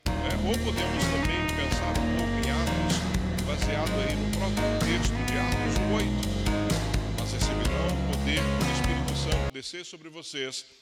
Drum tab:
RD |xxxxxxxx|xxxxxxxx|xxxxxxxx|xxxxxxxx|
SD |----o---|----o---|----o---|----o---|
BD |o----o-o|o----o-o|-----o-o|o--o-o-o|

RD |xxxxxxxx|
SD |----o---|
BD |o----o-o|